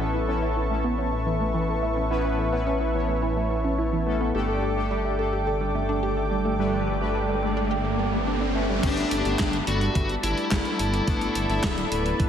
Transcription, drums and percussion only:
8.83 kick loud
8.83 closed hi-hat medium
8.83 crash loud
8.97 closed hi-hat soft
9.11 closed hi-hat loud
9.25 closed hi-hat soft
9.39 kick loud
9.39 snare loud
9.39 clap loud
9.39 closed hi-hat medium
9.53 closed hi-hat soft
9.67 closed hi-hat loud
9.81 closed hi-hat soft
9.95 kick loud
9.95 closed hi-hat medium
10.09 closed hi-hat soft
10.23 closed hi-hat medium
10.38 closed hi-hat soft
10.51 kick loud
10.51 snare loud
10.51 clap loud
10.51 closed hi-hat medium
10.65 closed hi-hat soft
10.79 closed hi-hat loud
10.94 closed hi-hat soft
11.08 kick loud
11.08 closed hi-hat medium
11.21 closed hi-hat soft
11.35 closed hi-hat loud
11.50 closed hi-hat soft
11.64 kick loud
11.64 snare loud
11.64 clap loud
11.64 closed hi-hat medium
11.78 closed hi-hat soft
11.92 closed hi-hat loud
12.06 closed hi-hat soft
12.20 kick loud
12.20 closed hi-hat medium

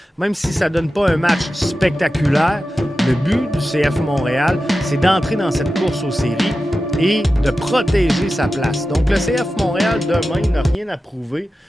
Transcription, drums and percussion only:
0.44 high conga medium
0.56 low conga medium
0.77 high conga medium
1.08 high conga medium
1.08 low conga medium
1.29 snare loud
1.40 high conga medium
1.62 low conga medium
1.82 high conga medium
2.15 high conga medium
2.25 low conga medium
2.35 snare medium
2.48 high conga medium
2.78 high conga medium
2.78 low conga medium
2.99 snare loud
3.11 high conga medium
3.32 low conga medium
3.54 high conga medium
3.84 high conga medium
3.96 low conga medium
4.17 high conga medium
4.48 high conga medium
4.48 low conga medium
4.69 snare loud
4.81 high conga medium
5.02 low conga medium
5.23 high conga medium
5.55 high conga medium
5.66 low conga medium
5.76 snare medium
5.88 high conga medium
6.19 high conga medium
6.19 low conga medium
6.40 snare loud
6.51 high conga medium
6.73 low conga medium
6.93 high conga medium
7.25 kick loud
7.25 closed hi-hat medium
7.25 high conga medium
7.36 low conga medium
7.46 closed hi-hat soft
7.58 high conga medium
7.67 closed hi-hat medium
7.88 kick medium
7.88 closed hi-hat soft
7.88 high conga medium
7.88 low conga medium
8.10 snare loud
8.10 closed hi-hat medium
8.22 high conga medium
8.31 closed hi-hat soft
8.43 low conga medium
8.52 closed hi-hat medium
8.64 high conga loud
8.74 closed hi-hat soft
8.95 kick loud
8.95 closed hi-hat medium
8.95 high conga medium
9.07 low conga medium
9.16 snare medium
9.16 closed hi-hat soft
9.28 high conga medium
9.38 closed hi-hat medium
9.59 closed hi-hat medium
9.59 high conga medium
9.59 low conga medium
9.80 snare loud
9.80 closed hi-hat medium
9.91 high conga medium
10.01 closed hi-hat soft
10.14 low conga medium
10.23 closed hi-hat medium
10.35 high conga medium
10.44 kick medium
10.44 closed hi-hat soft
10.65 kick loud
10.65 closed hi-hat medium
10.65 high conga medium

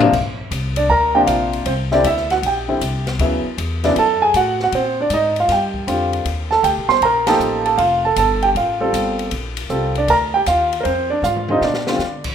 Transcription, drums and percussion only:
0.00 floor tom loud
0.13 kick medium
0.13 crash medium
0.51 kick soft
0.51 hi-hat pedal soft
0.51 ride medium
0.76 ride medium
1.27 kick soft
1.27 hi-hat pedal soft
1.27 ride medium
1.53 ride soft
1.66 kick soft
1.66 ride medium
1.91 snare soft
2.04 kick soft
2.04 hi-hat pedal medium
2.04 ride medium
2.17 snare soft
2.30 snare soft
2.30 ride soft
2.43 kick soft
2.43 ride medium
2.81 kick soft
2.81 hi-hat pedal soft
2.81 ride medium
3.07 snare medium
3.07 ride soft
3.19 kick soft
3.19 ride medium
3.58 kick soft
3.58 hi-hat pedal medium
3.58 ride medium
3.84 snare soft
3.84 ride soft
3.96 kick soft
3.96 ride medium
4.34 kick soft
4.34 hi-hat pedal soft
4.34 ride medium
4.60 snare soft
4.72 kick soft
4.72 ride medium
5.10 kick soft
5.10 hi-hat pedal medium
5.10 ride medium
5.36 ride soft
5.49 kick soft
5.49 snare soft
5.49 ride medium
5.74 kick medium
5.88 hi-hat pedal soft
5.88 ride medium
6.13 ride soft
6.25 kick soft
6.25 ride medium
6.51 snare soft
6.63 kick soft
6.63 hi-hat pedal soft
6.63 ride medium
6.89 snare medium
7.01 kick soft
7.01 ride medium
7.27 snare medium
7.27 ride medium
7.40 hi-hat pedal soft
7.66 ride soft
7.78 kick soft
7.78 ride medium
8.16 kick soft
8.16 hi-hat pedal medium
8.16 ride medium
8.42 ride soft
8.55 kick soft
8.55 ride soft
8.93 kick soft
8.93 hi-hat pedal medium
8.93 ride medium
9.19 ride soft
9.31 kick soft
9.31 ride medium
9.57 ride medium
9.70 kick soft
9.70 hi-hat pedal soft
9.95 ride soft
10.08 kick soft
10.08 ride medium
10.46 kick soft
10.46 hi-hat pedal medium
10.46 ride medium
10.73 ride soft
10.85 kick soft
10.85 ride medium
11.24 hi-hat pedal medium
11.24 mid tom soft
11.36 mid tom soft
11.48 mid tom medium
11.62 snare medium
11.74 snare medium
11.87 snare medium
11.99 snare soft
11.99 hi-hat pedal soft
12.24 kick medium
12.24 crash medium

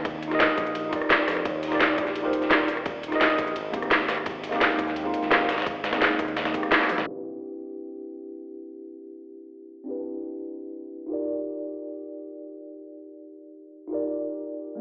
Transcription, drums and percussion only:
0.05 kick loud
0.05 closed hi-hat medium
0.05 ride medium
0.23 closed hi-hat medium
0.23 ride medium
0.23 cabasa medium
0.31 cross-stick soft
0.31 snare soft
0.31 closed hi-hat soft
0.31 cabasa soft
0.40 snare loud
0.40 closed hi-hat medium
0.40 ride medium
0.49 snare soft
0.49 closed hi-hat soft
0.58 kick loud
0.58 closed hi-hat medium
0.58 ride medium
0.58 cabasa medium
0.66 closed hi-hat soft
0.66 cabasa soft
0.75 closed hi-hat medium
0.75 ride medium
0.93 kick loud
0.93 closed hi-hat medium
0.93 ride medium
0.93 cabasa medium
1.02 cross-stick soft
1.02 cabasa soft
1.10 snare loud
1.10 closed hi-hat medium
1.10 ride medium
1.19 snare soft
1.28 cross-stick medium
1.28 snare medium
1.28 closed hi-hat medium
1.28 open hi-hat medium
1.28 ride medium
1.28 cabasa medium
1.37 cross-stick soft
1.37 closed hi-hat soft
1.45 kick loud
1.45 closed hi-hat medium
1.45 ride medium
1.63 closed hi-hat medium
1.63 open hi-hat medium
1.63 ride medium
1.63 cabasa medium
1.72 cross-stick soft
1.72 snare medium
1.72 closed hi-hat soft
1.72 cabasa soft
1.80 snare loud
1.80 closed hi-hat medium
1.80 ride medium
1.89 snare soft
1.89 closed hi-hat soft
1.98 kick loud
1.98 closed hi-hat medium
1.98 ride medium
1.98 cabasa medium
2.07 snare soft
2.07 cabasa soft
2.16 closed hi-hat medium
2.16 ride medium
2.33 closed hi-hat medium
2.33 ride medium
2.33 cabasa medium
2.42 snare soft
2.42 cabasa soft
2.51 snare loud
2.51 closed hi-hat medium
2.51 ride medium
2.68 closed hi-hat medium
2.68 open hi-hat medium
2.68 ride medium
2.68 cabasa medium
2.77 cross-stick soft
2.77 closed hi-hat soft
2.86 kick loud
2.86 closed hi-hat medium
2.86 ride medium
3.03 closed hi-hat medium
3.03 ride medium
3.03 cabasa medium
3.12 cross-stick soft
3.12 snare soft
3.12 closed hi-hat soft
3.12 cabasa soft
3.21 snare loud
3.21 closed hi-hat medium
3.21 ride medium
3.30 snare soft
3.30 closed hi-hat soft
3.38 kick loud
3.38 closed hi-hat medium
3.38 ride medium
3.38 cabasa medium
3.47 closed hi-hat soft
3.47 cabasa soft
3.56 closed hi-hat medium
3.56 closed hi-hat loud
3.56 ride medium
3.73 kick loud
3.73 closed hi-hat medium
3.73 ride medium
3.73 cabasa medium
3.82 cross-stick soft
3.82 cabasa soft
3.91 snare loud
3.91 closed hi-hat medium
3.91 closed hi-hat loud
3.91 ride medium
4.00 snare soft
4.08 cross-stick medium
4.08 snare loud
4.08 closed hi-hat medium
4.08 open hi-hat medium
4.08 ride medium
4.08 cabasa medium
4.17 cross-stick soft
4.17 closed hi-hat soft
4.26 kick loud
4.26 closed hi-hat medium
4.26 closed hi-hat loud
4.26 ride medium
4.43 closed hi-hat medium
4.43 open hi-hat medium
4.43 ride medium
4.43 cabasa medium
4.52 cross-stick soft
4.52 snare medium
4.52 closed hi-hat soft
4.52 cabasa soft
4.61 snare loud
4.61 closed hi-hat medium
4.61 ride medium
4.70 snare soft
4.70 closed hi-hat soft
4.79 kick loud
4.79 closed hi-hat medium
4.79 ride medium
4.79 cabasa medium
4.87 snare soft
4.87 cabasa soft
4.96 closed hi-hat medium
4.96 closed hi-hat loud
4.96 ride medium
5.14 closed hi-hat medium
5.14 ride medium
5.14 cabasa medium
5.23 snare soft
5.23 cabasa soft
5.31 snare loud
5.31 closed hi-hat medium
5.31 closed hi-hat loud
5.31 ride medium
5.49 snare loud
5.49 closed hi-hat medium
5.49 open hi-hat medium
5.49 ride medium
5.49 cabasa medium
5.58 cross-stick soft
5.58 snare medium
5.58 closed hi-hat medium
5.58 closed hi-hat soft
5.62 snare medium
5.62 closed hi-hat medium
5.66 kick loud
5.66 closed hi-hat medium
5.66 closed hi-hat loud
5.66 ride medium
5.84 snare loud
5.84 closed hi-hat medium
5.84 ride medium
5.84 cabasa medium
5.93 cross-stick soft
5.93 snare loud
5.93 closed hi-hat medium
5.93 closed hi-hat soft
5.93 cabasa soft
6.01 snare loud
6.01 closed hi-hat medium
6.01 closed hi-hat loud
6.01 ride medium
6.10 snare soft
6.10 closed hi-hat soft
6.19 kick loud
6.19 closed hi-hat medium
6.19 ride medium
6.19 cabasa medium
6.28 closed hi-hat soft
6.28 cabasa soft
6.37 snare loud
6.37 closed hi-hat medium
6.37 closed hi-hat loud
6.37 ride medium
6.45 snare loud
6.45 closed hi-hat medium
6.54 kick loud
6.54 closed hi-hat medium
6.54 ride medium
6.54 cabasa medium
6.63 cross-stick soft
6.63 cabasa soft
6.72 snare loud
6.72 closed hi-hat medium
6.72 closed hi-hat loud
6.72 ride medium
6.81 snare soft
6.81 snare medium
6.89 closed hi-hat medium
6.89 open hi-hat medium
6.89 mid tom medium
6.89 ride medium
6.89 cabasa medium
6.98 snare loud
6.98 closed hi-hat medium
6.98 closed hi-hat soft
6.98 mid tom medium

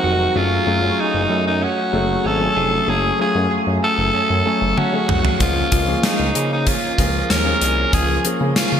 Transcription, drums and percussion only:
4.78 high tom medium
5.09 mid tom medium
5.25 floor tom medium
5.40 kick loud
5.40 closed hi-hat medium
5.72 kick loud
5.72 closed hi-hat medium
6.03 snare loud
6.03 closed hi-hat medium
6.35 closed hi-hat medium
6.67 kick medium
6.67 closed hi-hat medium
6.98 kick medium
6.98 closed hi-hat medium
7.30 snare medium
7.30 closed hi-hat medium
7.62 closed hi-hat medium
7.93 kick loud
7.93 closed hi-hat medium
8.25 closed hi-hat medium
8.56 snare loud
8.56 closed hi-hat medium

